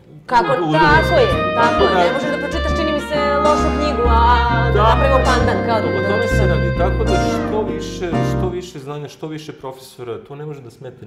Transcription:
0.45 G#4
0.74 A#4
0.87 C2 C3 F3 A#3 D#4 C5
1.19 D5
1.31 G2 C3 F3 A#3 D#4 D#5
1.62 A#3 D4 D#4 F4 A#4 D5 F5
1.77 D#2 C3 F3 A#3 D#4 D5
2.08 C5
2.22 C3 F3 A#3 D#4
2.53 C#2 D5
2.68 D2 D3 G#3 C4 F4
2.99 A#4
3.13 D3 G#3 C4 F4 G#4
3.44 G#3 B3 D#4 F4 B4 C#5 F5
3.58 C#2 C#3 F3 B3 D#4
4.04 C#2 C#3 F3 B3 D#4 G#4
4.35 A#4
4.49 C2 C3 F3 A#3 C5
4.53 D#4
4.79 D5
4.93 C3 F3 A#3 D#5
4.98 D#4
5.23 A#3 D4 D#4 A#4 D5 F5
5.27 D#4 F4
5.40 G2 C3 F3 A#3 D#4 C5
5.85 C3 F3 A#3 D#4
6.30 C2 C3 F3 A#3 D#4
6.76 B1 C3 F3 A#3 D#4
7.05 A#3 D4 D#4 F4 A#4 D5 F5
7.20 G1 C3 F3 A#3 D#4
7.67 C3 F3 A#3 D#4
8.12 C2 C3 F3 G3 A#3 D4 D#4 F4 A#4 D5 F5

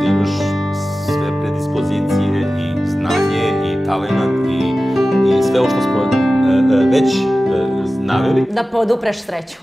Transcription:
Already playing: D3 D4
0.06 G2
0.40 D4
1.08 D3
1.77 B3
2.09 G2 B3
2.42 D4
2.76 D4
3.09 D3 G4
3.43 D4
4.09 C3 G3 C4 E4
4.44 E4
4.60 A4
4.77 E4
4.96 G4
5.11 G3 C4
5.31 E4
5.45 C4
5.64 D4
6.11 C3 C4
6.80 G4
7.12 G3 C4
7.46 E4
8.12 C3

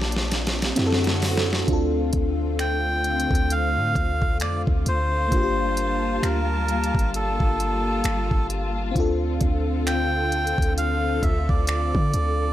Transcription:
Already playing: A#1 G3 A#3 C4 D4 F4 G4
0.02 snare
0.12 closed hi-hat
0.16 snare
0.31 snare, closed hi-hat
0.47 snare, closed hi-hat
0.62 snare, closed hi-hat
0.76 F#2 D3 A3 C4 E4 F#4, snare, closed hi-hat
0.80 G4
0.87 A4
0.92 snare
1.04 snare, closed hi-hat
1.22 snare, open hi-hat
1.37 snare
1.53 snare
1.64 D2 C4 D4, kick, closed hi-hat
1.69 D3 A3 C4 F4
1.73 A4
2.13 D2, kick, closed hi-hat
2.59 G5, finger snap, closed hi-hat
3.04 closed hi-hat
3.20 closed hi-hat
3.31 D2, kick
3.35 closed hi-hat
3.50 F5, closed hi-hat
3.76 A2
3.95 D2, kick, closed hi-hat
4.22 kick
4.40 F2 D5, finger snap, closed hi-hat
4.67 D2, kick
4.86 D2 C5, closed hi-hat
5.28 A#3 D4, kick
5.32 G1 G3 A#3 F4 A5, closed hi-hat
5.36 G4
5.43 G4
5.77 closed hi-hat
6.23 D2 A#4, finger snap, closed hi-hat
6.68 closed hi-hat
6.84 closed hi-hat
6.95 G1, kick
6.99 closed hi-hat
7.14 A4, closed hi-hat
7.40 G1, kick
7.60 closed hi-hat
8.04 G1, finger snap, closed hi-hat
8.31 G1, kick
8.50 closed hi-hat
8.91 D3 C4 D4
8.95 D2 F4 A4, kick, closed hi-hat
9.00 A4
9.41 D2, kick, closed hi-hat
9.87 G5, finger snap, closed hi-hat
10.32 closed hi-hat
10.47 closed hi-hat
10.58 D2, kick
10.62 closed hi-hat
10.78 F5, closed hi-hat
11.23 D2 E5, kick, closed hi-hat
11.49 D2 D5, kick
11.67 D5, finger snap, closed hi-hat
11.95 D3, kick
12.14 D2, closed hi-hat

